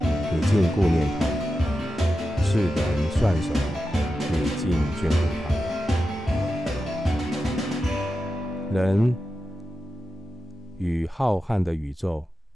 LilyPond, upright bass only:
\new Staff \with { instrumentName = "Upright bass" } { \clef bass \time 4/4 \key g \major \tempo 4 = 154 d,8 r8 g,8 r8 a,8 r8 b,,8 r8 | c,8 r8 e,8 r8 g,8 r8 fis,,8 r8 | g,,8 r8 c,8 r8 d,8 r8 b,,8 r8 | c,8 r8 e,8 r8 a,,8 r8 e,8 r8 |
g,,8 r8 b,,8 r8 d,8 r8 c8 r8 | g,,1~ | g,,1 | }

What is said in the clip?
你竟顾念他；世人算什么？你竟眷顾他？人与浩瀚的宇宙